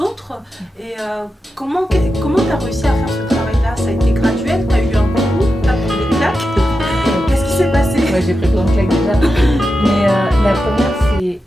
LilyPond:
<<
  \new Staff \with { instrumentName = "Clean electric guitar" } { \time 4/4 \key a \major \tempo 4 = 128 r1 | r4 <e' gis' cis''>16 r4. r16 <e' gis' cis''>16 r8. | r4 <e' ais' cis''>16 r4. r16 <e' ais' cis''>16 r8. | r4 <e' gis' cis''>16 r4. r16 <e' gis' cis''>16 r8. |
r4 <e' ais' cis''>16 r4. r16 <e' ais' cis''>16 r8. | r4 <fis' a' d''>16 r4. r16 <fis' a' d''>16 r8. | }
  \new Staff \with { instrumentName = "Clean electric guitar" } { \time 4/4 \key a \major r1 | r2 <cis' a'>8 b'8 <e' cis''>4 | r2 r8 <e' cis''>8 <cis' ais'>8 <ais fis'>8~ | <ais fis'>8 r4. <cis' a'>8 b'8 <e' cis''>4 |
r2 r8 <e' cis''>8 <cis' ais'>8 <ais fis'>8~ | <ais fis'>8 r4. <a fis'>8 <cis' a'>8 <d' b'>4 | }
  \new Staff \with { instrumentName = "Reed electric piano" } { \time 4/4 \key a \major << { r1 | r2. <gis' e''>8 <b' gis''>8~ | <b' gis''>8 r2. r8 | r1 |
r1 | r1 | } \\ { r1 | <a e' gis' cis''>8 <a e' gis' cis''>8 <a e' gis' cis''>8 <a e' gis' cis''>8 <a e' gis' cis''>8 <a e' gis' cis''>8 r4 | <ais e' fis' cis''>8 <ais e' fis' cis''>8 <ais e' fis' cis''>8 <ais e' fis' cis''>8 <ais e' fis' cis''>8 <ais e' fis' cis''>8 <ais e' fis' cis''>8 <ais e' fis' cis''>8 | <a e' gis' cis''>8 <a e' gis' cis''>8 <a e' gis'>8 <a e' gis' cis''>8 <a e' gis' cis''>8 <a e' gis' cis''>8 <a e' gis' cis''>8 <a e' gis' cis''>8 |
<ais e' fis' cis''>8 <ais e' fis' e''>8 <ais e' fis' cis''>8 <ais e' fis' gis'>8 <ais e' fis' cis''>8 <ais e' fis' cis''>8 <ais e' fis' ais'>8 <ais e' fis' cis''>8 | <a d' fis' b'>8 <a d' fis' cis''>8 <a d' fis' b'>8 <a d' fis' cis''>8 <a d' fis' b'>8 <a d' fis' b'>8 <a d' fis' gis'>8 <a d' fis' gis'>8 | } >> }
  \new Staff \with { instrumentName = "Tenor saxophone" } { \time 4/4 \key a \major r1 | r1 | r1 | r8 gis'8 fis'8 e'4 e'4 cis'8~ |
cis'4. r2 r8 | r8 gis'4 fis'8 e'8 d'4. | }
  \new Staff \with { instrumentName = "Fingered electric bass" } { \clef bass \time 4/4 \key a \major r1 | a,,8 cis,8 a,,8. cis,16 e,8 a,8 e,,8 f,,8 | fis,,8 ais,,8. r16 fis,,16 ais,,16 cis,8 fis,8 g,,8 gis,,8 | a,,8. cis,16 e,8 a,8 a,,8. b,,16 cis,16 r16 e,,16 f,,16 |
fis,,8. ais,,16 cis,8 fis,8 fis,,8. gis,,16 ais,,16 r16 a,,16 ais,,16 | b,,8. d,16 fis,,8 b,8 b,,8. cis,16 d,16 r16 d,16 dis,16 | }
  \new DrumStaff \with { instrumentName = "Drums" } \drummode { \time 4/4 hh4 hh4 hh4 hh4 | <hh bd>8 hh8 <hh sn>8 hh8 <hh bd>8 hh8 <hh sn>8 <hh bd sn>8 | hh8 <hh bd>8 <hh sn>8 hh8 <hh bd>16 sn16 <hh bd>8 <hh sn>8 <hh bd sn>8 | <cymc bd>8 hh8 <hh sn>8 hh8 <hh bd>16 sn16 hh8 <hh sn>8 <hh bd>8 |
hh8 <hh bd>8 <hh sn>8 hh8 <hh bd>16 sn16 <hh bd>8 <hh sn>8 <hh bd>8 | <hh bd>8 hh8 <hh sn>8 hh8 <hh bd>8 hh8 <hh sn>8 <hh bd sn>8 | }
>>